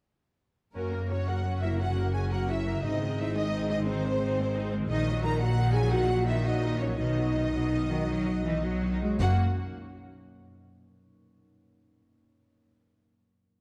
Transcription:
0.74 double bass section F#1, cello section F#2, harp F#2, french horn section A#3, viola section C#4 F#4, violin section A#4
0.93 viola section A#3 A#4, harp F#4
1.01 harp A#4
1.09 viola section C#4 F#4, french horn section C#4, harp C#5, violin section C#5
1.18 harp F#5
1.27 viola section A#3 A#4, french horn section F#4, violin section F#5, harp A#5
1.36 harp F#5
1.45 viola section C#4 F#4, harp C#5
1.53 harp A#4
1.60 viola section A#3 A#4, french horn section E4, harp F#4, violin section E5
1.70 harp C#3
1.79 harp C#4, viola section C#4 F#4, french horn section F#4, violin section F#5
1.88 harp C#3
1.96 viola section A#3 A#4, harp F#4
2.05 harp A#4
2.14 viola section C#4 F#4, french horn section G#4, harp C#5, violin section G#5
2.23 harp F#5
2.30 viola section A#3 A#4, french horn section F#4, violin section F#5, harp A#5
2.40 harp F#5
2.48 viola section C#4 F#4, french horn section E4, harp C#5, violin section E5
2.57 harp A#4
2.66 viola section A#3 A#4, harp F#4
2.74 harp C#3
2.83 double bass section G#1, harp G#2, cello section G#2, viola section C4 D#4, french horn section D#4, violin section D#5
2.92 harp C4
3.00 viola section G#3 C4, harp D#4
3.08 harp G#4
3.17 viola section C4 D#4, french horn section E4, harp C5, violin section E5
3.26 harp D#5
3.35 viola section G#3 C4, french horn section D#4, violin section D#5, harp G#5
3.44 harp D#5
3.52 viola section C4 D#4, harp C5
3.60 harp G#4
3.70 viola section G#3 C4, french horn section D#4, harp D#4, violin section D#5
3.78 harp D#3
3.86 harp C4, french horn section C4, viola section C4 D#4, violin section C5
3.94 harp D#3
4.03 viola section G#3 C4, harp D#4
4.11 harp G#4
4.20 viola section C4 D#4, harp C5
4.28 harp D#5
4.36 viola section G#3 C4, harp G#5
4.46 harp D#5
4.54 viola section C4 D#4, harp C5
4.63 harp G#4
4.71 viola section G#3 C4, harp D#4
4.80 harp D#3
4.89 double bass section A#1, harp A#2, cello section A#2, viola section D#3 D#4, french horn section D#4, violin section D#5
4.97 harp A#3
5.05 viola section F#3 F#4, harp D#4
5.14 harp F#4
5.23 viola section D#3 D#4, harp A#4, french horn section A#4, violin section A#5
5.32 harp D#5
5.40 viola section F#3 F#4, french horn section F#4, harp F#5, violin section F#5
5.49 harp D#5
5.58 viola section D#3 D#4, harp A#4
5.67 harp F#4
5.74 viola section F#3 F#4, harp D#4, french horn section G#4, violin section G#5
5.84 harp F#3
5.91 viola section D#3 D#4, harp A#3, french horn section F#4, violin section F#5
6.01 harp F#3
6.08 viola section F#3 F#4, harp D#4
6.18 harp F#4
6.26 viola section D#3 D#4, french horn section E4, harp A#4, violin section E5
6.35 harp D#5
6.43 viola section F#3 F#4, french horn section D#4, violin section D#5, harp F#5
6.62 viola section D#3 D#4, harp A#4
6.71 harp F#4
6.79 viola section F#3 F#4, french horn section C#4, harp D#4, violin section C#5
6.88 harp F#3
6.98 double bass section B1, harp B2, cello section B2, viola section D#3 D#4, french horn section D#4, violin section D#5
7.06 harp F#3
7.16 viola section F#3 F#4, harp D#4
7.25 harp F#4
7.35 viola section D#3 D#4, harp D#4
7.44 harp D#5
7.53 cello section B2, viola section F#3 F#4, harp F#5
7.61 harp D#5
7.71 viola section D#3 D#4, harp F#4
7.80 harp D#4
7.89 cello section D#3, harp F#3, viola section F#3 F#4
7.98 harp B3
8.07 viola section D#3 D#4, harp F#3, cello section F#3
8.16 harp B3
8.25 viola section F#3 F#4, harp D#4
8.35 harp F#4
8.44 viola section D#3 D#4, cello section E3, harp D#4
8.53 harp D#5
8.62 viola section F#3 F#4, cello section F#3, harp F#5
8.72 harp D#5
8.82 viola section D#3 D#4, harp F#4
8.92 harp D#4
9.01 harp F#3, viola section F#3 F#4, cello section G#3
9.11 harp B3
9.17 double bass section F#1, harp F#2 F#3 A#3, cello section F#2, viola section A#3 F#4, french horn section F#4, violin section F#5
9.21 harp C#4 F#4 C#5

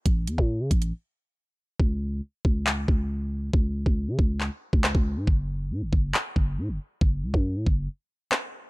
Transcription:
0.06 808-style bass A1, kick, closed hi-hat
0.27 808-style bass E2, closed hi-hat
0.38 808-style bass A2, kick
0.60 808-style bass C#3
0.71 808-style bass A1, kick, closed hi-hat
0.82 closed hi-hat
1.80 808-style bass C#2, kick
2.45 808-style bass C#2, kick
2.67 clap
2.88 808-style bass C#2, kick
3.53 808-style bass C#2, kick
3.86 808-style bass C#2, kick
4.08 808-style bass C#3
4.19 808-style bass C#2, kick
4.40 clap
4.73 808-style bass C#2, kick
4.84 cross-stick, clap
4.95 808-style bass C#2, kick
5.17 808-style bass G#2
5.27 808-style bass F#1, kick
5.71 808-style bass A2
5.82 808-style bass F#1
5.93 808-style bass F#1, kick
6.14 clap
6.36 808-style bass F#1, kick
6.58 808-style bass A2
6.69 808-style bass F#1
7.01 808-style bass F#1, kick
7.23 808-style bass C#2
7.34 808-style bass F#2, kick
7.56 808-style bass A2
7.67 808-style bass F#1, kick
8.32 cross-stick, clap

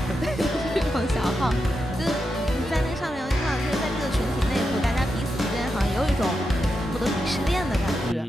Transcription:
Already playing: fingered electric bass B1, overdriven electric guitar B2 F#3
0.00 overdriven electric guitar B3
0.25 fingered electric bass B1, overdriven electric guitar B2 F#3, open hi-hat
0.39 fingered electric bass A1, overdriven electric guitar A2 E3 A3, electric slide guitar D5, snare, open hi-hat
0.53 electric slide guitar E5
0.68 open hi-hat
0.80 fingered electric bass E2, overdriven electric guitar E3 B3 E4, electric slide guitar B4, kick, open hi-hat
1.09 fingered electric bass B1, overdriven electric guitar B2 F#3 B3, electric slide guitar A4, kick, open hi-hat
1.23 fingered electric bass B1, overdriven electric guitar B2 F#3, snare, open hi-hat
1.36 electric slide guitar F#4
1.51 fingered electric bass B2, overdriven electric guitar B3 F#4 B4, kick, open hi-hat
1.65 fingered electric bass B1, overdriven electric guitar B2 F#3 B3, kick, open hi-hat
1.92 fingered electric bass B1, overdriven electric guitar B2 F#3, open hi-hat
2.06 fingered electric bass A1, overdriven electric guitar A2 E3 A3, electric slide guitar D5, snare, open hi-hat
2.20 electric slide guitar B4
2.34 electric slide guitar D5, open hi-hat
2.48 fingered electric bass E2, overdriven electric guitar E3 B3 E4, electric slide guitar B4, kick, open hi-hat
2.61 electric slide guitar B4
2.75 fingered electric bass B1, overdriven electric guitar B2 F#3 B3, kick, open hi-hat
2.90 overdriven electric guitar D3 A3 D4
3.30 fingered electric bass B1, overdriven electric guitar B2 F#3 B3, kick, crash
3.60 open hi-hat
3.72 fingered electric bass A1, overdriven electric guitar A2 E3 A3, snare, open hi-hat
4.01 open hi-hat
4.13 fingered electric bass B1, overdriven electric guitar B2 F#3 B3, kick, open hi-hat
4.41 fingered electric bass F#2, overdriven electric guitar F#3 C#4 F#4, kick, snare, open hi-hat
4.55 snare, open hi-hat
4.83 fingered electric bass E2, overdriven electric guitar E3 B3 E4, kick, open hi-hat
4.97 fingered electric bass B1, overdriven electric guitar B2 F#3 B3, kick, open hi-hat
5.26 open hi-hat
5.39 fingered electric bass A1, overdriven electric guitar A2 E3 A3, snare, open hi-hat
5.67 open hi-hat
5.80 fingered electric bass B1, overdriven electric guitar B2 F#3 B3, kick, open hi-hat
6.08 fingered electric bass F#2, overdriven electric guitar F#3 C#4 F#4, kick, open hi-hat
6.22 snare, open hi-hat
6.50 fingered electric bass E2, overdriven electric guitar E3 B3 E4, kick, open hi-hat
6.63 fingered electric bass A1, overdriven electric guitar A2 E3 A3, kick, open hi-hat
6.93 open hi-hat
7.04 fingered electric bass F#1, overdriven electric guitar F#2 C#3 F#3, snare, open hi-hat
7.34 open hi-hat
7.46 fingered electric bass A1, overdriven electric guitar A2 E3 A3, kick, open hi-hat
7.74 fingered electric bass E2, overdriven electric guitar E3 B3 E4, kick, snare, open hi-hat
7.88 fingered electric bass F#1, overdriven electric guitar F#2 C#3 F#3, snare, open hi-hat

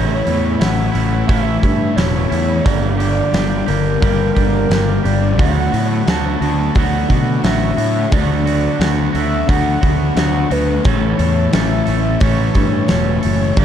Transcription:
Already playing: picked electric bass A1, clean electric guitar A2 E3 A3 C#4 E4, soft synth lead C#5
0.25 picked electric bass E2, distorted electric guitar E3, clean electric guitar A3 C#4 E4, open hi-hat
0.58 picked electric bass A1, distorted electric guitar A2, clean electric guitar E3 A3 C#4 E4, soft synth lead F#5, snare, open hi-hat
0.92 picked electric bass A1, clean electric guitar A3 C#4 E4, open hi-hat
0.97 distorted electric guitar E3
1.26 picked electric bass A1, clean electric guitar A2 E3 A3 C#4 E4, soft synth lead E5, kick, open hi-hat
1.60 picked electric bass G2, clean electric guitar A3 C#4 E4, kick, open hi-hat
1.65 distorted electric guitar E3
1.95 picked electric bass E1, distorted electric guitar A2, clean electric guitar E3 A3 C#4 E4, soft synth lead C#5, snare, open hi-hat
2.30 picked electric bass E2, distorted electric guitar E3, clean electric guitar A3 C#4 E4, open hi-hat
2.63 picked electric bass G1, clean electric guitar G2 D3 G3 A#3 D4 G4, soft synth lead D5, kick, open hi-hat
2.98 distorted electric guitar D3, clean electric guitar G3 A#3 D4 G4, soft synth lead D5, open hi-hat
3.32 picked electric bass G1, distorted electric guitar G2 D3, clean electric guitar G3 A#3 D4 G4, snare, open hi-hat
3.66 picked electric bass G1, distorted electric guitar D3, clean electric guitar G3 A#3 D4 G4, soft synth lead A#4, open hi-hat
4.00 picked electric bass G1, clean electric guitar G2 D3 G3 A#3 D4 G4, kick, open hi-hat
4.35 picked electric bass G1, distorted electric guitar D3, clean electric guitar G3 A#3 D4 G4, kick, open hi-hat
4.69 picked electric bass G1, distorted electric guitar G2 D3, clean electric guitar G3 A#3 D4 G4, snare, open hi-hat
5.03 picked electric bass G1, distorted electric guitar D3, clean electric guitar G3 A#3 D4 G4, soft synth lead D5, open hi-hat
5.37 picked electric bass D2, clean electric guitar D3 F#3 A3 B3 F#4, distorted electric guitar D4, soft synth lead F#5, kick, open hi-hat
5.72 picked electric bass A2, clean electric guitar A3 B3 F#4, distorted electric guitar D4, open hi-hat
6.06 picked electric bass D2, distorted electric guitar D3 D4, clean electric guitar F#3 A3 B3 F#4, soft synth lead A5, snare, open hi-hat
6.41 picked electric bass D2, clean electric guitar A3 B3 F#4, distorted electric guitar D4, open hi-hat
6.75 picked electric bass D2, clean electric guitar D3 F#3 A3 B3 F#4, distorted electric guitar D4, soft synth lead F#5, kick, open hi-hat
7.10 picked electric bass B2, clean electric guitar A3 B3 F#4, distorted electric guitar D4, kick, open hi-hat
7.43 picked electric bass A1, distorted electric guitar D3 D4, clean electric guitar F#3 A3 B3 F#4, soft synth lead E5, snare, open hi-hat
7.77 picked electric bass A2, clean electric guitar A3 B3 F#4, distorted electric guitar D4, open hi-hat
8.11 picked electric bass D2, clean electric guitar D3 F#3 A3 B3 F#4, distorted electric guitar D4, soft synth lead D5, kick, open hi-hat
8.44 clean electric guitar B3 F#4, distorted electric guitar D4, open hi-hat
8.49 clean electric guitar A3
8.79 picked electric bass D2, distorted electric guitar D3 D4, clean electric guitar F#3 A3 B3 F#4, snare, open hi-hat
9.13 picked electric bass D2, clean electric guitar A3 B3 F#4, distorted electric guitar D4, soft synth lead E5, open hi-hat
9.46 picked electric bass D2, clean electric guitar D3 F#3 A3 B3 F#4, distorted electric guitar D4, soft synth lead F#5, kick, open hi-hat
9.81 picked electric bass D2, clean electric guitar A3 B3 F#4, distorted electric guitar D4, kick, open hi-hat
10.15 picked electric bass D2, distorted electric guitar D3 D4, clean electric guitar F#3 A3 B3 F#4, snare, open hi-hat
10.50 picked electric bass D2, clean electric guitar A3 B3 F#4, distorted electric guitar D4, soft synth lead B4, open hi-hat
10.84 picked electric bass A1, clean electric guitar A2 E3 A3 C#4 A4, soft synth lead C#5, kick, open hi-hat
11.18 picked electric bass E2, distorted electric guitar E3, clean electric guitar A3 C#4 A4, open hi-hat
11.52 picked electric bass A1, distorted electric guitar A2, clean electric guitar E3 A3 C#4 A4, soft synth lead E5, snare, open hi-hat
11.85 picked electric bass A1, distorted electric guitar E3, clean electric guitar A3 C#4 A4, open hi-hat
12.20 picked electric bass A1, clean electric guitar A2 E3 A3 C#4 A4, soft synth lead C#5, kick, open hi-hat
12.54 picked electric bass G2, distorted electric guitar E3, clean electric guitar A3 C#4 A4, kick, open hi-hat
12.87 distorted electric guitar A2, clean electric guitar E3 A3 C#4 A4, snare, open hi-hat
12.91 picked electric bass E1
13.22 picked electric bass F#1, distorted electric guitar E3, clean electric guitar A3 C#4 A4, open hi-hat
13.56 picked electric bass G1, clean electric guitar G2 D3 G3 A#3 D4 G4, soft synth lead D5, kick, open hi-hat

